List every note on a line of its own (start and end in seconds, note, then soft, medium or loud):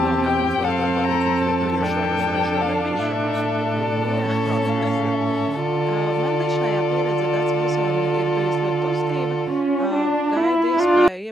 0.00 0.63 E2 medium
0.00 0.64 C4 medium
0.00 0.66 G4 medium
0.00 0.26 A5 medium
0.26 0.66 G5 medium
0.64 3.00 F2 soft
0.64 1.83 C4 medium
0.64 1.82 A4 soft
0.64 1.06 F5 medium
1.04 1.44 A#5 medium
1.42 1.84 A5 medium
1.81 4.23 D4 soft
1.81 2.98 A4 soft
1.81 2.62 G5 medium
2.61 3.01 F5 medium
2.99 5.56 A2 soft
2.99 5.53 A4 soft
2.99 3.84 E5 medium
3.82 4.24 D5 medium
4.24 5.57 C#4 soft
4.24 4.70 C#5 medium
4.69 5.15 F5 medium
5.14 5.58 E5 soft
5.56 9.47 D3 soft
5.56 10.59 F4 soft
5.56 9.47 A4 soft
5.56 9.51 D5 medium
9.50 9.90 C#4 medium
9.50 9.91 C#4 medium
9.50 9.96 C#4 medium
9.93 10.38 D4 medium
9.93 10.41 D4 medium
10.37 10.81 E4 medium
10.37 10.82 E4 medium
10.79 11.08 D4 medium
10.79 11.08 F4 medium